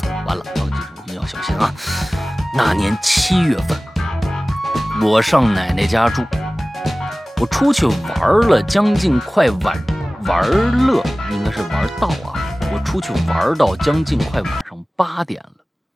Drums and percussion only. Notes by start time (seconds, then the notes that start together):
0.03 kick, closed hi-hat
0.29 kick, closed hi-hat
0.44 snare, closed hi-hat
0.55 snare, closed hi-hat
0.81 closed hi-hat
0.96 closed hi-hat
1.08 closed hi-hat
1.22 kick, snare
1.34 closed hi-hat
1.49 kick, snare
1.60 snare, closed hi-hat
1.86 open hi-hat
2.01 kick
2.13 kick, closed hi-hat, muted conga
2.38 kick, closed hi-hat, muted conga
2.54 snare, closed hi-hat
2.65 snare, closed hi-hat, high conga
2.91 snare, closed hi-hat
3.17 kick, closed hi-hat, muted conga
3.32 kick
3.44 closed hi-hat
3.59 kick
3.70 snare, closed hi-hat, high conga
3.96 kick, snare, closed hi-hat, high conga
4.22 kick, closed hi-hat, muted conga
4.48 kick, closed hi-hat
4.64 snare
4.74 snare, closed hi-hat, high conga
5.01 closed hi-hat
5.27 closed hi-hat, muted conga
5.42 kick, snare
5.55 closed hi-hat, low conga
5.69 kick
5.81 snare, closed hi-hat, high conga
6.07 closed hi-hat, high conga
6.33 kick, closed hi-hat, muted conga
6.59 kick, closed hi-hat, muted conga
6.74 snare, closed hi-hat
6.85 snare, closed hi-hat, high conga
7.12 snare, closed hi-hat
7.26 closed hi-hat
7.37 kick, closed hi-hat, muted conga
7.52 kick
7.64 closed hi-hat
7.79 kick
7.90 snare, closed hi-hat, high conga
8.16 kick, closed hi-hat, high conga
8.42 kick, closed hi-hat, muted conga
8.68 kick, closed hi-hat, muted conga
8.84 snare
8.95 snare, closed hi-hat, high conga
9.21 snare, closed hi-hat
9.47 closed hi-hat, muted conga, low conga
9.61 kick, snare
9.74 closed hi-hat, low conga
9.89 kick
10.01 high conga
10.27 high conga
10.42 snare
10.52 kick, crash, muted conga
10.78 closed hi-hat, muted conga
10.94 snare, closed hi-hat
11.05 snare, high conga
11.31 snare, closed hi-hat
11.45 kick, closed hi-hat
11.57 closed hi-hat, muted conga
11.72 closed hi-hat
11.83 kick, closed hi-hat
11.98 closed hi-hat
12.10 snare, high conga
12.24 closed hi-hat, high conga
12.36 open hi-hat, high conga
12.50 closed hi-hat
12.62 kick, closed hi-hat, muted conga
12.77 closed hi-hat
12.88 kick, closed hi-hat, muted conga
13.03 snare, closed hi-hat
13.14 snare, high conga
13.41 closed hi-hat
13.55 closed hi-hat
13.67 closed hi-hat, muted conga, low conga
13.81 kick, snare, closed hi-hat
13.94 closed hi-hat, low conga
14.08 snare, closed hi-hat
14.20 snare, high conga
14.33 kick, closed hi-hat, high conga
14.45 open hi-hat, high conga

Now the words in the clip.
完了，要就是我们要小心啊。那年七月份，我上奶奶家住，我出去玩了将近快晚玩乐，应该是玩到啊，我出去玩到将近快晚上八点了。